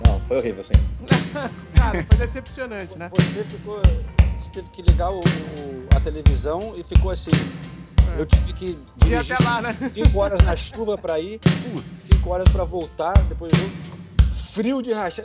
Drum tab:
HH |xxxxxx|xxxxxx|xxxxxx|xxxxxx|
SD |---o--|---o--|---o--|---o--|
BD |o-o--o|o----o|o-o--o|o-o--o|

HH |xxxxxx|xxxxxx|xxxxxx|
SD |---o--|---o--|---o--|
BD |o-o--o|o----o|o-o--o|